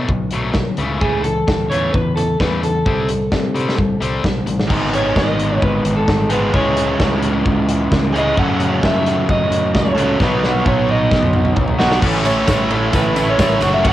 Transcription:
0.08 fingered electric bass B1, overdriven electric guitar B2 F#3, kick
0.31 overdriven electric guitar B2 F#3 A3, closed hi-hat
0.54 fingered electric bass B1, overdriven electric guitar B2 F#3, kick, snare
0.77 fingered electric bass C#2, overdriven electric guitar C#3 E3 A3, closed hi-hat
1.00 overdriven electric guitar C#3 E3 A3, clean electric guitar G#4, kick
1.23 overdriven electric guitar C#3 E3, clean electric guitar A4, closed hi-hat
1.47 fingered electric bass C#2, overdriven electric guitar C#3 E3, kick, snare
1.70 fingered electric bass E2, overdriven electric guitar C#3 E3 A3, clean electric guitar C#5, closed hi-hat
1.92 fingered electric bass E2, overdriven electric guitar C#3 E3, clean electric guitar B4, kick
2.16 overdriven electric guitar C#3 E3, clean electric guitar A4, closed hi-hat
2.40 fingered electric bass E2, overdriven electric guitar C#3 E3 A3, clean electric guitar B4, kick, snare
2.63 overdriven electric guitar C#3 E3, clean electric guitar A4, closed hi-hat
2.86 fingered electric bass C2, overdriven electric guitar C3 G3 C4, kick
3.09 overdriven electric guitar C3 G3, closed hi-hat
3.32 fingered electric bass C3, overdriven electric guitar C3 G3, kick, snare
3.54 overdriven electric guitar C3 G3 C4, closed hi-hat
3.69 snare
3.77 fingered electric bass C2, overdriven electric guitar C3 G3, kick
4.00 fingered electric bass C2, overdriven electric guitar C3 G3 C4, closed hi-hat
4.24 fingered electric bass B1, overdriven electric guitar C3 G3, kick, snare
4.46 fingered electric bass A1, overdriven electric guitar C3 G3, closed hi-hat
4.60 snare
4.68 fingered electric bass G#1, overdriven electric guitar G#2 D#3 G#3 B3 D#4 G#4, kick, crash
4.94 clean electric guitar C#5, closed hi-hat
5.16 fingered electric bass G#1, clean electric guitar D#5, kick, snare
5.40 closed hi-hat
5.62 fingered electric bass G#1, clean electric guitar B4, kick
5.84 fingered electric bass G#1, closed hi-hat
5.97 clean electric guitar A4
6.08 fingered electric bass G#1, kick, snare
6.29 overdriven electric guitar G#2 D#3 G#3 B3 D#4 G#4, clean electric guitar B4, closed hi-hat
6.53 fingered electric bass C#2, overdriven electric guitar C#3 E3 G#3 C#4 E4 G#4, clean electric guitar C#5, kick
6.77 closed hi-hat
7.00 fingered electric bass C#2, kick, snare
7.22 closed hi-hat
7.46 fingered electric bass C#2, kick
7.68 closed hi-hat
7.91 fingered electric bass C#2, kick, snare
8.12 overdriven electric guitar E3 G#3 C#4 E4 G#4, closed hi-hat
8.17 overdriven electric guitar C#3, clean electric guitar D#5
8.37 overdriven electric guitar F#2 C#3 F#3 A3 C#4 A4, fingered electric bass F#2, clean electric guitar F#5, kick
8.60 closed hi-hat
8.83 fingered electric bass F#2, clean electric guitar E5, kick, snare
9.06 snare, closed hi-hat
9.29 fingered electric bass F#2, clean electric guitar D#5, kick
9.50 fingered electric bass F#2, closed hi-hat
9.75 fingered electric bass C#2, clean electric guitar C#5, kick, snare
9.95 overdriven electric guitar A3 C#4 A4, closed hi-hat
9.99 overdriven electric guitar F#2 C#3 F#3
10.19 fingered electric bass B1, overdriven electric guitar B2 F#3 B3 D#4, clean electric guitar B4, kick, snare
10.23 overdriven electric guitar F#4
10.44 snare
10.66 fingered electric bass B1, clean electric guitar C#5, kick, mid tom
10.89 clean electric guitar D#5, mid tom
11.11 fingered electric bass B1, kick, snare
11.23 mid tom
11.33 mid tom
11.45 mid tom
11.56 fingered electric bass B1, kick, floor tom
11.68 floor tom
11.79 overdriven electric guitar B2 F#3 B3 D#4 F#4, snare
11.92 snare
12.01 fingered electric bass A1, overdriven electric guitar A2 E3 A3 C#4 E4 A4, kick, crash
12.23 overdriven electric guitar A2 E3 A3 C#4 E4 A4, clean electric guitar C#5, ride, tambourine
12.46 fingered electric bass A1, overdriven electric guitar A2 E3 A3 C#4 E4 A4, kick, snare, ride, tambourine
12.69 overdriven electric guitar A2 E3 A3 C#4 E4 A4, ride, tambourine
12.92 fingered electric bass A1, overdriven electric guitar A2 E3 A3 C#4 E4 A4, clean electric guitar B4, kick, ride, tambourine
13.15 overdriven electric guitar A2 E3 A3 C#4 E4 A4, ride, tambourine
13.29 clean electric guitar C#5
13.37 fingered electric bass A1, overdriven electric guitar A2 E3 A3 C#4 E4 A4, kick, snare, ride, tambourine
13.61 fingered electric bass F#1, overdriven electric guitar F#2 C#3 F#3 A3 C#4 F#4 A4, ride, tambourine
13.74 clean electric guitar E5
13.83 overdriven electric guitar F#2 C#3 F#3 A3 C#4 F#4 A4, clean electric guitar F#5, kick, ride

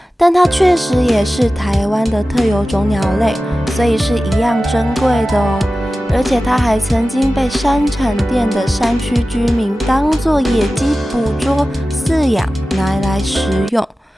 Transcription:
0.44 fingered electric bass D2, string machine D3 C4 A4, grand piano A3 D4 F#4 C5, kick, closed hi-hat
0.77 closed hi-hat
0.93 fingered electric bass D2, kick
1.09 fingered electric bass D2, snare, clap, closed hi-hat
1.41 fingered electric bass D2, kick, closed hi-hat
1.73 kick, closed hi-hat
2.06 fingered electric bass D2, closed hi-hat
2.38 fingered electric bass D2, snare, clap, closed hi-hat
2.70 fingered electric bass D2, closed hi-hat
3.02 fingered electric bass D2, grand piano F#3 A3 D4 C5, kick, closed hi-hat
3.35 closed hi-hat
3.51 fingered electric bass D2
3.67 fingered electric bass D2, snare, clap, closed hi-hat
4.00 fingered electric bass D2, grand piano D5, kick, closed hi-hat
4.32 grand piano E5, kick, closed hi-hat
4.49 grand piano F#5
4.64 fingered electric bass D2, grand piano G5, closed hi-hat
4.96 fingered electric bass D2, grand piano F#5 A5, snare, clap, closed hi-hat
5.13 grand piano E5 A5
5.29 fingered electric bass D2, grand piano B5, closed hi-hat
5.45 grand piano D5
5.60 fingered electric bass G1, grand piano G3 D4 F#4 B4, string machine G3 B4, kick, closed hi-hat
5.93 closed hi-hat
6.09 fingered electric bass G1, kick
6.26 fingered electric bass G1, snare, clap, closed hi-hat
6.58 fingered electric bass G1, kick, closed hi-hat
6.90 kick, closed hi-hat
7.22 fingered electric bass G1, closed hi-hat
7.54 fingered electric bass G1, snare, clap, closed hi-hat
7.87 fingered electric bass G1, closed hi-hat
8.18 fingered electric bass G1, grand piano G3 D4 F#4 B4, kick, closed hi-hat
8.52 closed hi-hat
8.67 fingered electric bass G1, kick
8.83 fingered electric bass G1, snare, clap, closed hi-hat
8.99 closed hi-hat
9.16 fingered electric bass G1, kick, closed hi-hat
9.32 closed hi-hat
9.48 kick, snare, closed hi-hat
9.80 fingered electric bass G1, snare, closed hi-hat
10.12 fingered electric bass G1, clap, closed hi-hat
10.45 fingered electric bass G1, grand piano G3 D4 F#4 B4, snare, open hi-hat
10.61 snare
10.76 fingered electric bass D2, string machine D3 C4 F#4, grand piano A3 D4 F#4 C5, kick, closed hi-hat, crash
10.93 closed hi-hat
11.10 closed hi-hat
11.25 fingered electric bass D2, closed hi-hat
11.41 fingered electric bass D2, snare, closed hi-hat
11.59 closed hi-hat
11.74 fingered electric bass D2, closed hi-hat
11.91 closed hi-hat
12.06 fingered electric bass D2, kick, closed hi-hat
12.23 closed hi-hat
12.39 fingered electric bass D2, kick, closed hi-hat
12.55 closed hi-hat
12.71 fingered electric bass D2, snare, closed hi-hat
12.87 closed hi-hat
13.03 fingered electric bass C2, closed hi-hat
13.19 closed hi-hat
13.34 fingered electric bass D2, grand piano A3 D4 F#4 C5, closed hi-hat
13.52 closed hi-hat

